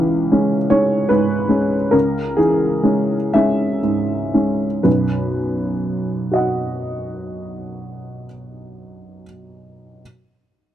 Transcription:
0.00 1.89 C#2 soft
0.00 0.55 E3 soft
0.32 0.67 G#3 soft
0.32 0.67 C#4 soft
0.70 1.06 G#3 soft
0.70 1.07 C#4 soft
0.70 1.10 C#5 medium
1.09 1.76 G#2 soft
1.09 1.92 B4 medium
1.49 1.88 G#3 soft
1.49 1.88 C#4 soft
1.91 4.81 C#2 soft
1.91 2.37 A#4 medium
2.37 3.15 E3 soft
2.37 3.34 G#4 medium
2.83 3.29 G#3 soft
2.83 3.30 C#4 soft
3.34 3.80 G#3 soft
3.34 3.80 C#4 soft
3.34 4.85 E5 medium
3.83 4.65 G#2 soft
4.34 4.81 G#3 soft
4.34 4.81 C#4 soft
4.83 8.27 B1 soft
4.83 8.26 F#2 soft
4.83 8.26 B4 soft
6.31 9.23 F#4 soft
6.31 9.24 D#5 soft
6.35 9.25 F#5 soft

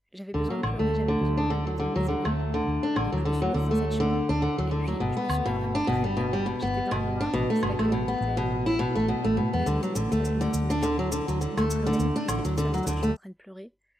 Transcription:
0.34 0.45 D2 medium
0.34 0.49 D3 medium
0.50 0.62 F#3 medium
0.63 0.74 A1 medium
0.63 0.78 D3 medium
0.63 low woodblock medium
0.79 1.14 D2 medium
0.79 1.07 A3 medium
1.08 1.36 D3 medium
1.21 1.86 D2 medium
1.38 1.49 D4 medium
1.50 1.65 D3 medium
1.67 1.79 F#3 medium
1.80 1.94 D3 medium
1.96 2.13 D2 medium
1.96 2.08 F#3 medium
2.08 2.23 D3 medium
2.25 2.60 D2 medium
2.25 2.53 A3 medium
2.25 low woodblock medium
2.54 2.82 D3 medium
2.67 2.78 D2 medium
2.83 2.95 D4 medium
2.96 3.07 A1 medium
2.96 3.11 D3 medium
2.96 low woodblock medium
3.12 3.47 D2 medium
3.12 3.24 F#3 medium
3.25 3.40 D3 medium
3.42 3.53 F#3 medium
3.54 4.20 D2 medium
3.54 3.69 D3 medium
3.71 3.99 A3 medium
4.00 4.28 D3 medium
4.29 4.46 D2 medium
4.29 4.41 D4 medium
4.42 4.57 D3 medium
4.58 4.93 D2 medium
4.58 4.70 F#3 medium
4.71 4.86 D3 medium
4.88 4.99 F#3 medium
5.00 5.11 G1 medium
5.00 5.15 B2 medium
5.17 5.44 B3 medium
5.29 5.40 D2 medium
5.29 low woodblock medium
5.46 5.80 G1 medium
5.46 5.73 B2 medium
5.75 5.86 D4 medium
5.87 6.53 G1 medium
5.87 6.02 B2 medium
6.04 6.16 G3 medium
6.17 6.31 B2 medium
6.33 6.45 G3 medium
6.46 6.61 B2 medium
6.62 6.79 G1 medium
6.62 6.90 B3 medium
6.91 7.26 G1 medium
6.91 7.19 B2 medium
6.91 low woodblock medium
7.21 7.32 D4 medium
7.34 7.44 A1 medium
7.34 7.48 B2 medium
7.50 7.61 A3 medium
7.63 7.73 G1 medium
7.63 7.77 B2 medium
7.63 low woodblock medium
7.79 8.13 A1 medium
7.79 7.91 A3 medium
7.79 low woodblock soft
7.92 8.07 B2 medium
8.08 8.36 B3 medium
8.21 8.86 A1 medium
8.37 8.65 B2 medium
8.66 8.78 E4 medium
8.79 8.94 B2 medium
8.95 9.13 A1 medium
8.95 9.07 A3 medium
9.08 9.23 B2 medium
9.24 9.39 A1 medium
9.24 9.36 A3 medium
9.37 9.48 A2 medium
9.37 9.52 B2 medium
9.53 9.62 E2 medium
9.53 9.66 B3 medium
9.66 9.77 D2 medium
9.66 9.81 D3 medium
9.66 shaker soft
9.83 9.94 F#3 medium
9.83 shaker soft
9.95 10.06 A1 medium
9.95 10.10 D3 medium
9.95 shaker medium
10.12 10.46 D2 medium
10.12 10.39 A3 medium
10.12 shaker soft
10.25 shaker soft
10.41 10.68 D3 medium
10.41 shaker soft
10.54 11.19 D2 medium
10.54 shaker medium
10.70 10.82 D4 medium
10.70 shaker soft
10.83 10.97 D3 medium
10.83 shaker soft
10.99 11.11 F#3 medium
11.12 11.27 D3 medium
11.12 shaker medium
11.28 11.45 D2 medium
11.28 11.40 F#3 medium
11.28 shaker soft
11.41 11.56 D3 medium
11.41 shaker soft
11.57 11.92 D2 medium
11.57 11.85 A3 medium
11.57 low woodblock medium
11.57 shaker soft
11.70 shaker medium
11.87 12.14 D3 medium
11.93 shaker soft
11.99 12.10 D2 medium
11.99 shaker soft
12.16 12.27 D4 loud
12.16 shaker soft
12.28 12.39 A1 medium
12.28 12.43 D3 medium
12.28 low woodblock medium
12.28 shaker medium
12.45 12.79 D2 medium
12.45 12.56 F#3 medium
12.45 shaker soft
12.57 12.72 D3 medium
12.57 shaker soft
12.74 12.85 F#3 medium
12.74 shaker soft
12.77 shaker soft
12.83 13.17 D2 medium
12.83 shaker soft
12.87 13.02 D3 medium
12.87 shaker medium
12.93 shaker soft
12.97 shaker soft
13.03 13.17 A3 medium
13.03 shaker soft

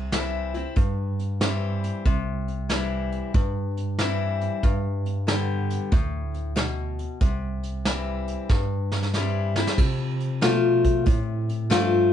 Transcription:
0.00 0.61 C2 medium
0.00 0.73 C3 medium
0.12 0.53 E3 medium
0.12 0.53 G3 medium
0.12 0.54 C4 medium
0.12 0.53 E4 medium
0.12 snare loud
0.12 closed hi-hat medium
0.54 0.77 C4 soft
0.54 0.76 E4 medium
0.54 closed hi-hat medium
0.76 2.01 G2 medium
0.76 1.90 G2 medium
0.76 kick loud
0.76 closed hi-hat medium
1.19 closed hi-hat medium
1.41 2.03 E3 medium
1.41 2.04 G3 medium
1.41 2.04 C4 medium
1.41 2.04 E4 medium
1.41 snare loud
1.41 closed hi-hat medium
1.84 closed hi-hat medium
2.05 3.18 C2 medium
2.05 3.30 C3 medium
2.05 kick loud
2.05 closed hi-hat medium
2.48 closed hi-hat medium
2.69 3.32 E3 medium
2.69 3.32 G3 medium
2.69 3.32 C4 medium
2.69 3.33 E4 medium
2.69 snare loud
2.69 closed hi-hat medium
3.12 closed hi-hat medium
3.34 4.59 G2 medium
3.34 4.47 G2 medium
3.34 kick loud
3.34 closed hi-hat medium
3.77 closed hi-hat medium
3.99 4.61 E3 medium
3.99 4.62 G3 medium
3.99 4.62 C4 medium
3.99 4.62 E4 medium
3.99 snare loud
3.99 closed hi-hat medium
4.41 closed hi-hat medium
4.63 5.76 G2 medium
4.63 5.88 G2 medium
4.63 kick medium
4.63 closed hi-hat medium
5.06 closed hi-hat medium
5.27 5.90 D3 medium
5.27 5.90 G3 medium
5.27 5.90 B3 medium
5.27 5.90 G4 medium
5.27 snare loud
5.27 closed hi-hat medium
5.70 closed hi-hat medium
5.92 7.05 D2 medium
5.92 6.54 A2 medium
5.92 kick loud
5.92 closed hi-hat medium
6.34 closed hi-hat medium
6.56 7.18 B2 medium
6.56 snare loud
6.56 closed hi-hat medium
6.99 closed hi-hat medium
7.21 8.34 C2 medium
7.21 8.45 C3 medium
7.21 kick loud
7.21 closed hi-hat medium
7.63 closed hi-hat medium
7.85 8.48 E3 medium
7.85 8.48 G3 medium
7.85 8.48 C4 medium
7.85 8.48 E4 medium
7.85 snare loud
7.85 closed hi-hat medium
8.28 closed hi-hat medium
8.49 9.62 G2 medium
8.49 9.74 G2 medium
8.49 kick loud
8.49 snare medium
8.92 snare medium
9.03 snare medium
9.14 9.55 E3 medium
9.14 9.55 G3 medium
9.14 9.55 C4 medium
9.14 9.56 E4 medium
9.14 snare medium
9.56 9.78 C4 soft
9.56 9.78 E4 medium
9.56 snare medium
9.67 snare medium
9.78 11.03 F2 medium
9.78 10.41 C3 medium
9.78 kick loud
9.78 crash medium
10.20 closed hi-hat medium
10.41 11.05 B2 medium
10.41 11.04 F3 medium
10.41 11.05 A3 medium
10.41 11.05 F4 medium
10.41 snare loud
10.41 closed hi-hat medium
10.85 kick medium
10.85 closed hi-hat medium
11.06 11.69 A2 medium
11.06 12.12 C3 medium
11.06 kick loud
11.06 closed hi-hat medium
11.49 closed hi-hat medium
11.70 12.12 G2 loud
11.70 12.11 F3 medium
11.70 12.11 A3 medium
11.70 12.12 C4 medium
11.70 12.12 F4 loud
11.70 snare loud
11.70 closed hi-hat medium

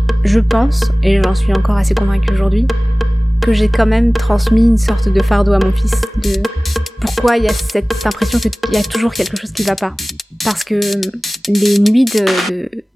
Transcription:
0.00 6.01 A1 medium
0.09 cross-stick soft
0.51 cross-stick medium
0.82 cross-stick soft
1.24 cross-stick medium
1.55 cross-stick soft
1.97 cross-stick medium
2.28 cross-stick soft
2.70 cross-stick medium
3.01 cross-stick soft
3.42 cross-stick medium
3.74 cross-stick soft
4.15 cross-stick medium
4.47 cross-stick soft
4.88 cross-stick medium
5.20 cross-stick soft
5.61 cross-stick medium
5.93 cross-stick soft
6.03 cross-stick soft
6.03 closed hi-hat medium
6.13 6.20 A1 medium
6.24 6.30 A1 loud
6.24 open hi-hat loud
6.34 6.40 A1 medium
6.34 closed hi-hat medium
6.45 cross-stick medium
6.45 closed hi-hat medium
6.55 6.61 D2 medium
6.65 6.72 D2 loud
6.65 open hi-hat loud
6.76 6.82 D2 medium
6.76 cross-stick soft
6.76 closed hi-hat medium
6.86 closed hi-hat medium
6.97 7.03 A1 medium
7.07 7.13 A1 loud
7.07 open hi-hat loud
7.18 7.24 A1 medium
7.18 cross-stick medium
7.18 closed hi-hat medium
7.28 closed hi-hat medium
7.38 7.45 A1 medium
7.49 7.55 A1 loud
7.49 cross-stick soft
7.49 open hi-hat loud
7.59 7.65 A1 medium
7.59 closed hi-hat medium
7.70 closed hi-hat medium
7.80 7.86 A1 medium
7.90 7.97 A1 loud
7.90 cross-stick medium
7.90 open hi-hat loud
8.01 8.07 A1 medium
8.01 closed hi-hat medium
8.11 closed hi-hat medium
8.22 8.28 B1 medium
8.22 cross-stick soft
8.22 open hi-hat medium
8.32 8.38 B1 loud
8.32 open hi-hat loud
8.43 8.49 B1 medium
8.43 closed hi-hat medium
8.53 closed hi-hat medium
8.63 8.70 A1 medium
8.63 cross-stick medium
8.74 8.80 A1 loud
8.74 open hi-hat loud
8.84 8.90 A1 medium
8.84 closed hi-hat medium
8.95 cross-stick soft
8.95 closed hi-hat medium
9.05 9.11 G1 medium
9.15 9.22 G1 loud
9.15 open hi-hat loud
9.26 9.32 G1 medium
9.26 closed hi-hat medium
9.36 closed hi-hat medium
9.47 9.53 A1 medium
9.57 9.63 A1 loud
9.57 open hi-hat loud
9.68 9.74 A1 medium
9.68 closed hi-hat medium
9.78 closed hi-hat medium
9.88 9.95 D2 medium
9.99 10.05 D2 loud
9.99 open hi-hat loud
10.09 10.15 D2 medium
10.09 closed hi-hat medium
10.20 closed hi-hat medium
10.30 10.36 A1 medium
10.40 10.47 A1 loud
10.40 open hi-hat loud
10.51 10.57 A1 medium
10.51 closed hi-hat medium
10.61 closed hi-hat medium
10.72 10.78 A1 medium
10.82 10.88 A1 loud
10.82 open hi-hat loud
10.93 10.99 A1 medium
10.93 closed hi-hat medium
11.03 closed hi-hat medium
11.13 11.20 A1 medium
11.24 11.30 A1 loud
11.24 open hi-hat loud
11.34 11.40 A1 medium
11.34 closed hi-hat medium
11.45 closed hi-hat medium
11.55 11.61 B1 medium
11.55 open hi-hat medium
11.65 11.72 B1 loud
11.65 open hi-hat loud
11.76 11.82 B1 medium
11.76 closed hi-hat medium
11.86 closed hi-hat medium
11.97 12.03 A1 medium
12.07 12.13 A1 loud
12.07 open hi-hat loud
12.18 12.24 A1 medium
12.18 closed hi-hat medium
12.28 snare medium
12.38 snare medium

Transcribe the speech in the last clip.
je pense, et j'en suis encore assez convaincue aujourd'hui, que j'ai quand même transmis une sorte de fardeau à mon fils, de pourquoi il y a cette impression qu'il y a toujours quelque chose qui va pas. Parce que les nuits de, de,